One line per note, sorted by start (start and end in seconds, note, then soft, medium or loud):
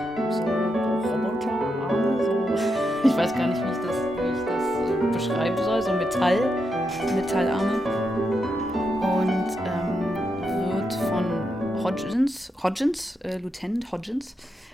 0.00 0.16 D3 medium
0.00 0.16 F#5 medium
0.16 0.38 A3 medium
0.16 0.38 F#4 soft
0.16 0.38 A4 medium
0.16 0.45 E5 medium
0.46 0.67 A3 soft
0.46 0.67 F#4 soft
0.46 0.68 A4 soft
0.46 0.63 D5 medium
0.74 0.95 A3 medium
0.74 0.95 F#4 soft
0.74 0.96 A4 medium
0.74 0.92 C#5 medium
1.03 1.25 A3 soft
1.03 1.25 F#4 medium
1.03 1.25 A4 medium
1.03 1.47 B4 medium
1.32 1.53 A3 soft
1.32 1.53 F#4 soft
1.32 1.46 A4 soft
1.47 1.62 A4 medium
1.61 1.89 C#3 medium
1.61 1.90 B4 medium
1.89 2.11 A3 medium
1.89 2.11 E4 medium
1.89 2.11 G4 medium
1.89 2.07 C#5 medium
2.19 2.40 A3 medium
2.19 2.40 E4 soft
2.19 2.40 G4 soft
2.19 2.48 C#5 medium
2.47 2.68 A3 soft
2.47 2.68 E4 soft
2.47 2.69 G4 medium
2.47 2.76 E5 medium
2.75 3.03 D3 medium
2.75 3.01 D5 medium
3.04 3.25 A3 soft
3.04 3.25 D4 soft
3.04 3.26 F#4 soft
3.04 3.18 E5 medium
3.20 3.34 F#5 medium
3.34 3.61 B2 medium
3.34 3.62 E5 medium
3.61 3.82 B3 medium
3.61 3.82 D4 medium
3.61 3.83 F#4 medium
3.61 3.87 D5 medium
3.88 4.10 B3 soft
3.88 4.10 D4 medium
3.88 4.10 F#4 medium
3.88 4.06 C#5 medium
4.18 4.38 B3 medium
4.18 4.38 D4 medium
4.18 4.38 F#4 medium
4.18 4.46 B4 medium
4.46 4.67 B3 soft
4.46 4.67 D4 medium
4.46 4.67 F#4 medium
4.46 4.85 A4 medium
4.75 4.95 B3 soft
4.75 4.95 D4 soft
4.75 4.95 F#4 soft
4.89 5.03 G4 medium
5.01 5.29 A#2 medium
5.01 5.27 A#4 medium
5.30 5.51 C#4 medium
5.30 5.51 E4 soft
5.30 5.52 F#4 medium
5.30 5.56 C#5 medium
5.57 5.78 C#4 medium
5.57 5.79 E4 medium
5.57 5.79 F#4 medium
5.57 5.86 C#5 medium
5.85 6.07 C#4 soft
5.85 6.07 E4 soft
5.85 6.07 F#4 medium
5.85 6.15 D5 medium
6.14 6.42 B2 medium
6.14 6.43 C#5 medium
6.42 6.64 B3 soft
6.42 6.63 D4 soft
6.42 6.64 F#4 medium
6.42 6.57 D5 medium
6.57 6.72 E5 medium
6.72 7.00 E3 medium
6.72 7.00 G5 medium
7.00 7.21 B3 medium
7.00 7.22 D4 medium
7.00 7.22 G4 medium
7.00 7.29 F#5 medium
7.29 7.50 B3 soft
7.29 7.50 D4 medium
7.29 7.50 G4 medium
7.29 7.58 E5 medium
7.59 7.79 B3 soft
7.59 7.79 D4 soft
7.59 7.80 G4 medium
7.59 7.76 D5 medium
7.85 8.14 A2 medium
7.85 8.25 C#5 medium
8.16 8.36 A3 soft
8.16 8.36 E4 soft
8.16 8.36 G4 soft
8.32 8.45 B4 medium
8.43 8.71 D2 medium
8.43 8.72 B5 medium
8.74 8.94 A3 soft
8.74 8.94 D4 medium
8.74 8.95 F#4 medium
8.74 9.01 A5 medium
9.02 9.22 A3 soft
9.02 9.22 D4 soft
9.02 9.23 F#4 medium
9.02 9.30 G5 medium
9.28 9.49 A3 soft
9.28 9.50 D4 soft
9.28 9.50 F#4 soft
9.28 9.57 F#5 medium
9.57 9.86 F#2 medium
9.57 9.96 E5 medium
9.87 10.07 A3 soft
9.87 10.07 D4 soft
9.87 10.08 F#4 soft
10.01 10.15 D5 medium
10.15 10.43 G2 medium
10.15 10.41 G5 medium
10.43 10.64 G3 soft
10.43 10.64 B3 soft
10.43 10.65 E4 soft
10.43 10.72 F#5 medium
10.70 11.00 A2 medium
10.70 11.00 E5 medium
10.99 11.21 F#3 soft
10.99 11.22 A3 soft
10.99 11.22 D4 soft
10.99 11.15 D5 medium
11.16 11.31 C#5 medium
11.30 11.59 A2 soft
11.30 11.56 B4 medium
11.61 11.82 G3 soft
11.61 11.82 A3 soft
11.61 11.82 E4 soft
11.61 11.78 C#5 medium
11.90 12.13 D3 soft
11.90 12.13 D5 medium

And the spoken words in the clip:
so Roboterarme, so ich weiß gar nicht, wie ich das, wie ich das äh, beschreiben soll, so Metall, Metallarme. Und ähm, wird von Hodgins, Hodgins, äh, Lieutenant Hodgins,